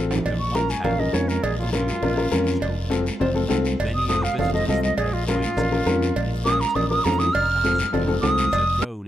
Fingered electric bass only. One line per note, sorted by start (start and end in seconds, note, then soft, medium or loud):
0.00 0.19 A1 medium
0.25 0.73 A#1 medium
0.84 1.08 A#1 medium
1.14 1.37 F2 medium
1.43 1.91 A#1 medium
2.02 2.26 A#1 medium
2.32 2.56 F2 loud
2.62 3.09 F1 loud
3.21 3.44 F1 loud
3.50 3.74 C2 loud
3.80 4.27 F1 loud
4.39 4.63 F1 medium
4.68 4.92 C2 loud
4.98 5.45 A#1 loud
5.57 5.81 A#1 medium
5.86 6.10 F2 loud
6.16 6.64 A#1 loud
6.75 6.99 A#1 medium
7.05 7.29 F2 loud
7.35 7.82 F1 loud
7.93 8.17 F1 medium
8.23 8.47 C2 loud
8.53 8.85 F1 loud